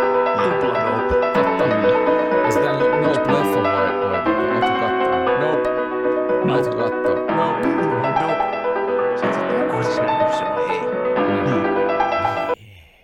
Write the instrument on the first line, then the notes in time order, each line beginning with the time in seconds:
grand piano
Already playing: E2 B3 G4 B4 E5
0.02 G4
0.14 B4
0.26 E5
0.38 B2 B4
0.51 G4
0.62 B4
0.75 E5
0.87 B3 B4
0.99 G4
1.11 B4
1.22 E5
1.35 F#2 B4
1.47 A4
1.59 D#4 B4
1.71 D#5
1.83 B3 B4
1.95 A4
2.07 D#4 B4
2.19 D#5
2.31 F#3 B4
2.44 A4
2.55 D#4 B4
2.68 D#5
2.79 B3 B4
2.92 A4
3.04 D#4 B4
3.16 D#5
3.28 G2 B4
3.40 G4
3.52 B4
3.64 E5
3.77 B3 B4
3.89 G4
4.02 B4
4.14 E5
4.26 A2 C5
4.38 F#4
4.50 C4 C5
4.62 F#5
4.75 C4 C5
4.88 F#4
5.00 C4 C5
5.12 F#5
5.26 B2 B4
5.41 F#4
5.52 D#4 B4
5.65 D#5
5.77 B3 B4
5.91 F#4
6.04 D#4 B4
6.16 D#5
6.29 F#3 B4
6.41 F#4
6.54 D#4 B4
6.66 D#5
6.79 B3 B4
6.92 F#4
7.04 D#4 B4
7.16 D#5
7.28 E1 E2
7.41 B2
7.54 B3
7.65 E4
7.78 G4
7.92 B4
8.04 E5
8.16 G5
8.29 E5
8.40 G5
8.53 E5
8.64 B4
8.76 G4
8.88 B3
8.99 B2
9.10 B3
9.23 F#1 F#2
9.36 F#3
9.48 B3
9.61 D#4
9.73 A4
9.85 B4
9.97 D#5
10.08 A5
10.20 D#5
10.33 A5
10.45 D#5
10.56 B4
10.69 A4
10.81 B3
10.92 F#3
11.05 B3
11.16 G1 G2
11.28 G3
11.40 B3
11.52 E4
11.64 G4
11.76 B4
11.89 E5
12.00 G5
12.12 E5
12.24 G5
12.37 E5
12.49 B4